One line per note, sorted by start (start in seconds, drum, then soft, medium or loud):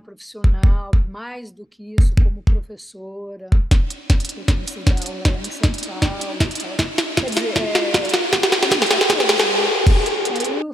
0.44 kick medium
0.63 kick loud
0.93 kick medium
1.98 kick loud
2.17 kick loud
2.47 kick medium
3.52 kick medium
3.71 kick medium
3.71 snare soft
3.71 closed hi-hat medium
3.90 closed hi-hat medium
4.10 kick medium
4.10 snare soft
4.10 closed hi-hat medium
4.20 closed hi-hat soft
4.25 closed hi-hat medium
4.29 closed hi-hat medium
4.48 kick medium
4.48 snare soft
4.48 closed hi-hat medium
4.68 closed hi-hat medium
4.87 kick medium
4.87 snare medium
4.87 closed hi-hat medium
4.97 closed hi-hat medium
5.02 closed hi-hat medium
5.06 closed hi-hat medium
5.25 kick medium
5.25 snare medium
5.25 closed hi-hat medium
5.44 closed hi-hat medium
5.63 kick loud
5.63 snare medium
5.63 closed hi-hat medium
5.74 closed hi-hat soft
5.78 closed hi-hat medium
5.83 closed hi-hat medium
6.02 kick medium
6.02 snare medium
6.02 closed hi-hat medium
6.21 closed hi-hat medium
6.40 kick loud
6.40 snare medium
6.40 closed hi-hat medium
6.51 closed hi-hat soft
6.55 closed hi-hat medium
6.60 closed hi-hat medium
6.79 kick loud
6.79 snare medium
6.79 closed hi-hat medium
6.98 snare medium
6.98 closed hi-hat medium
7.17 kick medium
7.17 snare medium
7.17 closed hi-hat medium
7.28 closed hi-hat soft
7.32 closed hi-hat medium
7.37 snare medium
7.37 closed hi-hat medium
7.56 kick loud
7.56 snare medium
7.56 closed hi-hat medium
7.75 snare medium
7.75 closed hi-hat medium
7.94 kick medium
7.94 snare medium
7.94 closed hi-hat medium
8.05 closed hi-hat soft
8.09 closed hi-hat medium
8.14 snare medium
8.14 closed hi-hat medium
8.33 kick loud
8.33 snare medium
8.33 closed hi-hat medium
8.43 snare medium
8.52 snare medium
8.52 closed hi-hat medium
8.63 snare medium
8.71 kick loud
8.71 snare medium
8.71 closed hi-hat medium
8.82 snare medium
8.82 closed hi-hat soft
8.86 closed hi-hat medium
8.91 snare loud
8.91 closed hi-hat medium
9.01 snare medium
9.10 kick medium
9.10 snare loud
9.10 closed hi-hat medium
9.20 snare medium
9.29 snare loud
9.29 closed hi-hat medium
9.39 snare medium
9.87 kick loud
9.87 closed hi-hat medium
9.87 crash loud
10.06 closed hi-hat medium
10.25 closed hi-hat medium
10.36 closed hi-hat soft
10.40 closed hi-hat medium
10.44 closed hi-hat medium